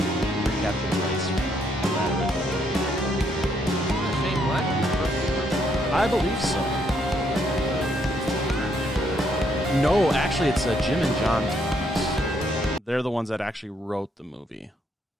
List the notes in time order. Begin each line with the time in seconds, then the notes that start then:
Already playing: D#4
0.00 F2 F3 C4 F4, snare
0.22 G#2 G#3 D#4 G#4, kick, crash
0.46 C2 C3 G3 C4, kick, crash
0.69 crash
0.91 F#2 F#3 C#4 F#4, snare, crash
1.15 crash
1.38 C2 C3 G3 C4, kick, crash
1.61 crash
1.83 G#2 G#3 D#4 G#4 C6, snare, crash
1.96 A#5
2.06 C2 C3 G3 G5, crash
2.20 F5
2.29 C2 C3 G3 C4 D#5, kick, crash
2.41 C5
2.52 A#4, crash
2.64 G4
2.74 C#2 C#3 G#3 C#4 F#4, snare, crash
2.88 F4
2.98 C2 C3 G3 G4, crash
3.21 D#2 D#3 A#3 D#4, kick, crash
3.43 C2 C3 G3 C4, kick, crash
3.66 F2 F3 C4 F4, snare, crash
3.90 G#2 G#3 D#4 G#4 C6, kick, crash
4.12 C2 C3 G3 C4, high tom
4.36 mid tom
4.43 A#5
4.58 F#2 F#3 C#4 F#4 F#5, mid tom
4.70 mid tom
4.83 G4 C5 D#5, snare
4.93 kick
5.05 C2 C3 G3 C4 D#4, kick, crash
5.28 C2 C3 G3 C4, kick
5.51 C2 C3 G3 C4 C5 D#5, snare, open hi-hat
5.74 C2 C3 G3 C4, kick
5.96 C2 C3 G3 C4 C5 F5, open hi-hat
6.20 C3 G3 C4 D#5 G5, kick
6.42 C2 C3 G3 C4, snare, open hi-hat
6.66 C3 G3 C4 D#5 G5
6.89 C2 C3 G3 C4 C5 F5, kick, open hi-hat
6.93 D#4
7.12 C2 C3 G3 C4, kick
7.35 C2 C3 G3 C4 C5 D#5, snare, open hi-hat
7.58 C2 C3 G3 C4, kick
7.81 C2 C3 G3 C4 G4 C5, open hi-hat
8.04 C3 G3 C4, kick
8.27 C2 C3 G3 C4, snare, open hi-hat
8.49 G#1 G#2 D#3 G#3 G#4 C5, kick
8.73 C2 C3 G3 C4 D#4, open hi-hat
8.96 C2 C3 G3 C4 F#4 A#4, kick
9.18 C2 C3 G3 C4 C5 D#5, snare, open hi-hat
9.42 C2 C3 G3 C4, kick
9.63 C2 C3 G3 C4 C5 F5, open hi-hat
9.87 C3 G3 C4 D#5 G5, kick
10.10 C2 C3 G3 C4, snare, open hi-hat
10.33 C3 G3 C4 D5 F5
10.56 C2 C3 G3 C4 D#4 C5 D#5, kick, open hi-hat
10.79 C2 C3 G3 C4, kick
11.03 C2 C3 G3 C4 C5 D#5, snare, open hi-hat
11.25 C2 C3 G3 C4, kick
11.48 D#2 C3 G3 C4 D#5 G5, open hi-hat
11.72 C3 G3 C4, kick
11.95 F1 F2 C3 F3, snare, open hi-hat
12.17 C#2 C#3 G#3 C#4 G#4 C5, kick
12.41 D#2 D#3 A#3 D#4 G4, crash
12.64 D#2 D#3 A#3 D#4, kick